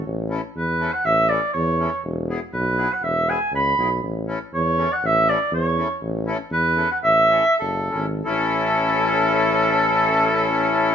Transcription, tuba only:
\new Staff \with { instrumentName = "Tuba" } { \clef bass \time 2/4 \key a \major \tempo 4 = 120 a,,4 e,4 | a,,4 e,4 | e,,4 b,,4 | e,,4 cis,8 b,,8 |
a,,4 e,4 | a,,4 e,4 | a,,4 e,4 | a,,4 fis,,8 gis,,8 |
a,,2~ | a,,2 | }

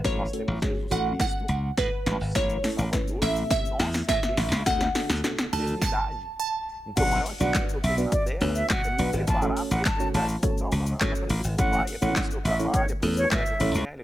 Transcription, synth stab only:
\new Staff \with { instrumentName = "Synth stab" } { \time 4/4 \key fis \minor \tempo 4 = 104 <a cis' fis' a'>16 r16 <a cis' fis' a'>16 r16 <a cis' fis' gis'>16 r16 <a cis' fis' a'>4 r4. | <a cis' e' a'>16 r16 <a cis' e' a'>16 r16 <a cis' e' b'>16 r16 <a cis' e' a'>4 r4. | <a d' fis' a'>16 r16 <a d' fis' a'>16 r16 <a d' fis' a'>16 r16 <a d' fis' a'>8 r2 | <b d' fis' b' d''>16 r8 <b d' fis' b' d''>8 r8 <b d' fis' b' d''>16 r8 <b d' fis' b' cis''>8 r8 <b d' fis' b' d''>16 r16 |
r16 <a cis' fis' a' cis''>8 r8 <a cis' fis' a' cis''>16 r8 <a cis' fis' a' cis''>8 r8 <a cis' fis' a' cis''>8 r8 | <a cis' e' a' cis''>16 r8 <a cis' e' a' cis''>8 r8 <a cis' e' a' cis''>16 r8 <a cis' e' a' b'>8 r8 <a cis' e' a' cis''>16 r16 | }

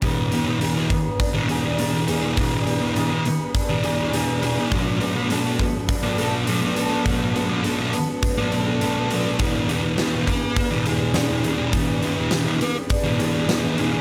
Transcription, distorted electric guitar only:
\new Staff \with { instrumentName = "Distorted electric guitar" } { \clef bass \time 4/4 \key e \mixolydian \tempo 4 = 103 <e, b, e>8 <e, b, e>16 <b, e>16 <e, b, e>16 <b, e>8. r16 <b, e>16 <e, b, e>8 <e, b, e>16 <b, e>16 <e, b, e>16 <b, e>16 | <e, b, e>8 <e, b, e>16 <b, e>16 <e, b, e>16 <b, e>8. r16 <b, e>16 <e, b, e>8 <e, b, e>16 <b, e>16 <e, b, e>16 <b, e>16 | <b, fis b>8 <b, fis b>16 <fis b>16 <b, fis b>16 <fis b>8. r16 <fis b>16 <b, fis b>8 <b, fis b>16 <fis b>16 <b, fis b>16 <fis b>16 | <b, fis b>8 <b, fis b>16 <fis b>16 <b, fis b>16 <fis b>8. r16 <fis b>16 <b, fis b>8 <b, fis b>16 <fis b>16 <b, fis b>16 <fis b>16 |
<e, b, e>8 <e, b, e>16 <b, e>16 <e, b, e>16 <b, e>8. r16 <b, e>16 <e, b, e>8 <e, b, e>16 <b, e>16 <e, b, e>16 <b, e>16 | <e, b, e>8 <e, b, e>16 <b, e>16 <e, b, e>16 <b, e>8. r16 <b, e>16 <e, b, e>8 <e, b, e>16 <b, e>16 <e, b, e>16 <b, e>16 | }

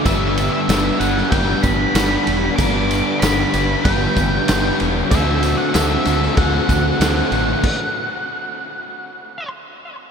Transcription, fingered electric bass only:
\new Staff \with { instrumentName = "Fingered electric bass" } { \clef bass \time 4/4 \key g \major \tempo 4 = 95 g,,4 g,,8 g,,8 g,,8 g,,8 g,,8 e,,8 | g,,4 g,,8 g,,8 g,,8 g,,8 g,,8 e,,8 | d,4 d,8 d,8 d,8 d,8 d,8 a,,8 | r1 | }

